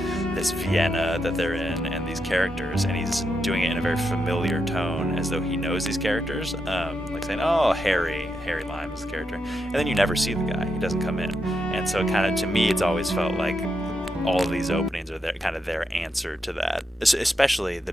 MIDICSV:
0, 0, Header, 1, 3, 480
1, 0, Start_track
1, 0, Key_signature, 2, "major"
1, 0, Tempo, 1030928
1, 308, Time_signature, 4, 2, 24, 8
1, 1270, Tempo, 1092896
1, 1750, Tempo, 1192843
1, 4150, Tempo, 1092896
1, 6390, End_track
2, 0, Start_track
2, 0, Title_t, "Cello"
2, 0, Program_c, 0, 42
2, 0, Note_on_c, 0, 66, 59
2, 301, Note_off_c, 0, 66, 0
2, 303, Note_on_c, 0, 64, 59
2, 542, Note_on_c, 0, 61, 54
2, 549, Note_off_c, 0, 64, 0
2, 790, Note_on_c, 0, 59, 49
2, 797, Note_off_c, 0, 61, 0
2, 1269, Note_on_c, 0, 58, 59
2, 1275, Note_off_c, 0, 59, 0
2, 1622, Note_on_c, 0, 59, 53
2, 1628, Note_off_c, 0, 58, 0
2, 1980, Note_off_c, 0, 59, 0
2, 1982, Note_on_c, 0, 61, 51
2, 2221, Note_off_c, 0, 61, 0
2, 2225, Note_on_c, 0, 61, 54
2, 2699, Note_on_c, 0, 62, 42
2, 2705, Note_off_c, 0, 61, 0
2, 3901, Note_off_c, 0, 62, 0
2, 3903, Note_on_c, 0, 59, 47
2, 4148, Note_on_c, 0, 57, 50
2, 4155, Note_off_c, 0, 59, 0
2, 4877, Note_off_c, 0, 57, 0
2, 4879, Note_on_c, 0, 66, 60
2, 5113, Note_off_c, 0, 66, 0
2, 5121, Note_on_c, 0, 64, 66
2, 5355, Note_off_c, 0, 64, 0
2, 5360, Note_on_c, 0, 62, 58
2, 5606, Note_on_c, 0, 64, 55
2, 5613, Note_off_c, 0, 62, 0
2, 5844, Note_on_c, 0, 62, 57
2, 5850, Note_off_c, 0, 64, 0
2, 6077, Note_off_c, 0, 62, 0
2, 6079, Note_on_c, 0, 61, 53
2, 6306, Note_on_c, 0, 64, 62
2, 6312, Note_off_c, 0, 61, 0
2, 6390, Note_off_c, 0, 64, 0
2, 6390, End_track
3, 0, Start_track
3, 0, Title_t, "Nylon-string guitar"
3, 0, Program_c, 1, 24
3, 0, Note_on_c, 1, 40, 47
3, 0, Note_on_c, 1, 55, 39
3, 0, Note_on_c, 1, 64, 42
3, 50, Note_off_c, 1, 55, 0
3, 51, Note_off_c, 1, 64, 0
3, 69, Note_on_c, 1, 55, 34
3, 289, Note_off_c, 1, 55, 0
3, 290, Note_off_c, 1, 40, 0
3, 305, Note_on_c, 1, 43, 45
3, 545, Note_on_c, 1, 52, 36
3, 769, Note_off_c, 1, 52, 0
3, 787, Note_on_c, 1, 52, 38
3, 788, Note_on_c, 1, 62, 39
3, 1009, Note_off_c, 1, 52, 0
3, 1009, Note_off_c, 1, 62, 0
3, 1030, Note_on_c, 1, 52, 35
3, 1250, Note_off_c, 1, 43, 0
3, 1252, Note_off_c, 1, 52, 0
3, 1270, Note_on_c, 1, 43, 42
3, 1503, Note_on_c, 1, 52, 36
3, 1732, Note_off_c, 1, 52, 0
3, 1736, Note_off_c, 1, 43, 0
3, 1751, Note_on_c, 1, 45, 47
3, 1990, Note_on_c, 1, 55, 31
3, 2211, Note_off_c, 1, 45, 0
3, 2213, Note_on_c, 1, 50, 37
3, 2214, Note_off_c, 1, 55, 0
3, 2219, Note_on_c, 1, 54, 28
3, 2225, Note_on_c, 1, 57, 28
3, 4126, Note_off_c, 1, 50, 0
3, 4129, Note_off_c, 1, 54, 0
3, 4132, Note_off_c, 1, 57, 0
3, 4148, Note_on_c, 1, 50, 43
3, 4274, Note_on_c, 1, 57, 30
3, 4397, Note_on_c, 1, 54, 37
3, 4470, Note_off_c, 1, 57, 0
3, 4516, Note_on_c, 1, 57, 34
3, 4591, Note_off_c, 1, 54, 0
3, 4638, Note_on_c, 1, 54, 35
3, 4709, Note_off_c, 1, 57, 0
3, 4759, Note_on_c, 1, 57, 34
3, 4830, Note_off_c, 1, 54, 0
3, 4872, Note_on_c, 1, 54, 35
3, 4950, Note_off_c, 1, 57, 0
3, 4998, Note_on_c, 1, 57, 31
3, 5066, Note_off_c, 1, 54, 0
3, 5099, Note_off_c, 1, 50, 0
3, 5115, Note_on_c, 1, 54, 36
3, 5190, Note_off_c, 1, 57, 0
3, 5241, Note_on_c, 1, 57, 34
3, 5309, Note_off_c, 1, 54, 0
3, 5360, Note_on_c, 1, 54, 36
3, 5432, Note_off_c, 1, 57, 0
3, 5475, Note_on_c, 1, 57, 33
3, 5552, Note_off_c, 1, 54, 0
3, 5598, Note_on_c, 1, 54, 37
3, 5669, Note_off_c, 1, 57, 0
3, 5715, Note_on_c, 1, 57, 33
3, 5791, Note_off_c, 1, 54, 0
3, 5834, Note_on_c, 1, 54, 35
3, 5908, Note_off_c, 1, 57, 0
3, 5953, Note_on_c, 1, 57, 31
3, 6026, Note_off_c, 1, 54, 0
3, 6065, Note_on_c, 1, 52, 42
3, 6074, Note_off_c, 1, 57, 0
3, 6189, Note_on_c, 1, 61, 30
3, 6305, Note_on_c, 1, 55, 39
3, 6380, Note_off_c, 1, 61, 0
3, 6390, Note_off_c, 1, 52, 0
3, 6390, Note_off_c, 1, 55, 0
3, 6390, End_track
0, 0, End_of_file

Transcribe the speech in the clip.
this Vienna that they're in and these characters, and he's doing it in a very familiar tone, as though he knows these characters. Um, like saying, "Oh, Harry, Harry Lime is the character," and then you never see the guy; he doesn't come in. And so, it kind of to me, it's always felt like all of these openings are their kind of their answer to that, es- especially the